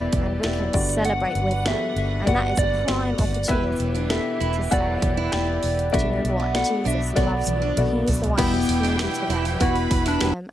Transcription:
Already playing: upright piano B2 B3 E4 G4 A4 E5, string section E3 E4 G4 B4, soft synth lead D5
0.12 fingered electric bass E1, kick, closed hi-hat
0.43 fingered electric bass E1, upright piano B3 E4 G4 E5, soft synth lead D5, snare, closed hi-hat
0.73 fingered electric bass G1, upright piano G2 D3 B3 F#4 G4 D5, string section G3 D4 B4 F#5, kick, closed hi-hat
0.89 closed hi-hat
1.05 soft synth lead F#5, closed hi-hat
1.35 fingered electric bass G1, closed hi-hat
1.51 closed hi-hat
1.65 upright piano B3 F#4 G4 G#4, soft synth lead E5, snare, closed hi-hat
1.72 upright piano A4
1.96 fingered electric bass G1, soft synth lead E5, closed hi-hat
2.26 fingered electric bass G1, upright piano B3 F#4 G4 D5, soft synth lead F#5, kick, closed hi-hat
2.57 fingered electric bass G1, soft synth lead D5, kick, closed hi-hat
2.87 fingered electric bass G1, upright piano B3 F#4 G4 D5, snare, closed hi-hat
3.18 fingered electric bass G1, kick, open hi-hat
3.34 closed hi-hat
3.48 fingered electric bass E1, upright piano B2 B3 E4 G4 E5, string section E3 E4 G4 B4, steel-string acoustic guitar E4, soft synth lead B4, kick, closed hi-hat
3.80 fingered electric bass E1, closed hi-hat
3.95 steel-string acoustic guitar D4, closed hi-hat
4.09 upright piano B3 E4 G4 A4, soft synth lead E5, snare, closed hi-hat
4.40 fingered electric bass E1, steel-string acoustic guitar E4, closed hi-hat
4.71 fingered electric bass E1, upright piano B3 E4 G4 F#5, steel-string acoustic guitar F#4, soft synth lead D5, kick, closed hi-hat
5.02 fingered electric bass E1, kick, closed hi-hat
5.17 steel-string acoustic guitar E4
5.32 fingered electric bass E1, upright piano B3 E4 G4 G5, soft synth lead D5, snare, closed hi-hat
5.63 fingered electric bass E1, open hi-hat
5.79 closed hi-hat
5.92 fingered electric bass B1, string section A3 B3 D4, upright piano B3 F#4 A4 D5, steel-string acoustic guitar D4, soft synth lead E5, kick, closed hi-hat
6.24 fingered electric bass B1, closed hi-hat
6.40 steel-string acoustic guitar B3
6.55 upright piano B3 F#4 A4 D5, soft synth lead F#5, snare, closed hi-hat
6.85 fingered electric bass B1, steel-string acoustic guitar D4, soft synth lead E5, closed hi-hat
7.15 fingered electric bass B1, upright piano B3 F#4 A4 D5, steel-string acoustic guitar B3, soft synth lead D5, kick, snare, closed hi-hat
7.46 fingered electric bass B1, closed hi-hat, high tom
7.62 steel-string acoustic guitar D4
7.77 fingered electric bass B1, upright piano B3 F#4 A4 D5, closed hi-hat, mid tom
8.07 fingered electric bass B1, floor tom, open hi-hat
8.23 closed hi-hat, floor tom
8.37 fingered electric bass E1, upright piano B2 B3 E4 G4, string section E3 G3 E4 B4, soft synth lead B3, steel-string acoustic guitar E4, violin section G4 G5, kick, open hi-hat, crash
8.54 open hi-hat
8.68 fingered electric bass E1, open hi-hat
8.83 steel-string acoustic guitar D4, open hi-hat
8.99 upright piano B3 E4 G4, snare, open hi-hat
9.15 open hi-hat
9.29 fingered electric bass E1, steel-string acoustic guitar E4, open hi-hat
9.45 open hi-hat
9.60 fingered electric bass E1, upright piano B3 E4 F#4, soft synth lead E4, steel-string acoustic guitar F#4, violin section B4 B5, kick, open hi-hat
9.76 open hi-hat
9.91 fingered electric bass E1, kick, open hi-hat
10.06 soft synth lead D4, steel-string acoustic guitar E4, snare, open hi-hat
10.21 fingered electric bass E1, upright piano B3 E4 G4, snare, open hi-hat

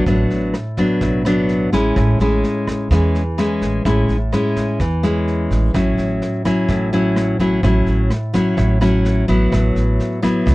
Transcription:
0.06 upright bass A1, nylon-string guitar A2 F#3 B3 D4, kick, snare
0.30 snare
0.54 cross-stick, snare
0.77 nylon-string guitar F#3 B3 D4, kick, snare
1.01 upright bass B1, nylon-string guitar A2, kick, snare
1.25 nylon-string guitar F#3 B3 D4, cross-stick, snare
1.49 snare
1.72 upright bass A1, nylon-string guitar G#3 C#4 E4, kick, snare
1.96 upright bass A1, nylon-string guitar A2, kick, cross-stick, snare
2.19 upright bass A1, nylon-string guitar G#3 C#4 E4, snare
2.44 snare
2.67 kick, cross-stick, snare
2.91 upright bass E2, nylon-string guitar E3 G#3 C#4 E4, kick, snare
3.15 snare
3.38 nylon-string guitar G#3 C#4 E4, cross-stick, snare
3.62 upright bass A1, kick, snare
3.85 upright bass A1, nylon-string guitar A2 G#3 C#4 E4, kick, snare
4.08 upright bass A1, snare
4.32 nylon-string guitar G#3 C#4 E4, cross-stick, snare
4.56 kick, snare
4.80 upright bass E2, nylon-string guitar E3, kick, snare
5.03 nylon-string guitar G#3 C#4 E4, cross-stick, snare
5.28 snare
5.51 upright bass A1, kick, snare
5.74 upright bass A1, nylon-string guitar A2 F#3 C#4 E4, kick, cross-stick, snare
5.97 upright bass A1, snare
6.22 snare
6.45 nylon-string guitar F#3 C#4 E4, kick, cross-stick, snare
6.68 upright bass A1, nylon-string guitar A2, kick, snare
6.92 nylon-string guitar F#3 C#4 E4, snare
7.16 cross-stick, snare
7.39 upright bass A1, nylon-string guitar F#3 C#4 E4, kick, snare
7.63 upright bass A1, nylon-string guitar A2 F#3 C#4 E4, kick, snare
7.86 upright bass A1, snare
8.10 cross-stick, snare
8.34 nylon-string guitar F#3 C#4 E4, kick, snare
8.57 upright bass A1, nylon-string guitar A2, kick, snare
8.81 nylon-string guitar F#3 C#4 E4, cross-stick, snare
9.05 snare
9.28 upright bass A1, nylon-string guitar F#3 B3 E4, kick, snare
9.52 upright bass A1, nylon-string guitar A2, kick, cross-stick, snare
9.75 upright bass A1, snare
10.00 snare
10.22 nylon-string guitar F#3 B3 E4, kick, cross-stick, snare
10.46 upright bass C#2, nylon-string guitar A2, kick, snare

